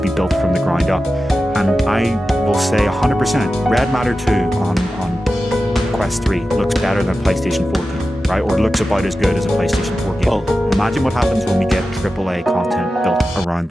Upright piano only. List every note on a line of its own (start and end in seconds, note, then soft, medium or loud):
0.00 1.32 C#3 medium
0.00 0.31 C#4 medium
0.00 0.31 E4 medium
0.00 1.06 D#5 medium
0.00 1.31 F#5 medium
0.31 1.07 C#4 medium
0.31 1.07 E4 medium
0.31 0.79 E5 medium
0.81 1.04 C#5 medium
0.81 1.04 E5 medium
1.06 1.53 B4 soft
1.06 1.53 D#5 medium
1.31 1.59 C#4 medium
1.31 1.59 G#4 medium
1.31 1.59 F#5 medium
1.68 2.15 C#4 medium
1.68 2.15 G#4 medium
1.68 2.15 D#5 medium
2.29 3.04 C#4 medium
2.29 3.02 G#4 medium
2.29 3.02 F#5 medium
2.54 2.78 G#5 medium
2.54 2.78 B5 medium
2.79 3.26 A#5 soft
2.79 3.26 C#6 medium
3.03 3.74 G#2 medium
3.03 3.53 B3 medium
3.03 3.53 G#4 medium
3.03 3.53 F#5 medium
3.65 4.13 B3 medium
3.65 4.13 G#4 medium
3.65 4.13 F#5 medium
4.27 5.03 B3 medium
4.27 5.04 G#4 medium
4.27 5.04 F#5 medium
5.26 5.97 G#2 medium
5.26 5.46 A#3 medium
5.26 5.46 G#4 medium
5.26 5.46 B4 medium
5.51 6.28 A#2 medium
5.51 6.28 G#4 medium
5.51 6.28 B4 medium
6.50 7.08 A#2 medium
6.50 7.08 G#4 medium
6.50 7.08 B4 medium
7.25 7.96 C#3 medium
7.25 7.44 B3 medium
7.25 7.44 E4 medium
7.25 7.44 C#5 medium
7.50 8.26 B3 medium
7.50 8.26 E4 medium
7.50 8.26 C#5 medium
8.49 9.06 B3 medium
8.49 9.06 E4 medium
8.49 9.06 C#5 medium
9.24 9.94 G#2 medium
9.24 9.43 A#3 medium
9.24 9.43 G#4 medium
9.24 9.43 B4 medium
9.49 10.25 A#3 medium
9.49 10.25 G#4 medium
9.49 10.25 C#5 medium
10.48 11.05 A#3 medium
10.48 11.05 G#4 medium
10.48 11.05 A#4 medium
11.22 11.41 A#3 medium
11.22 11.41 F#4 medium
11.22 11.41 C#5 medium
11.47 12.23 A#3 medium
11.47 12.23 F#4 medium
11.47 12.23 C#5 medium
12.46 13.03 A#3 medium
12.46 13.03 F#4 medium
12.46 13.03 D#5 medium
12.46 12.69 A#5 medium
12.71 12.94 G#5 medium
12.95 13.19 F#5 medium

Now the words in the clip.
be built from the ground up. And I will say 100% Red Matter 2 on, on Quest 3 looks better than a PlayStation 4 game, right? Or looks about as good as a PlayStation 4 game. Well, Imagine what happens when we get AAA content built around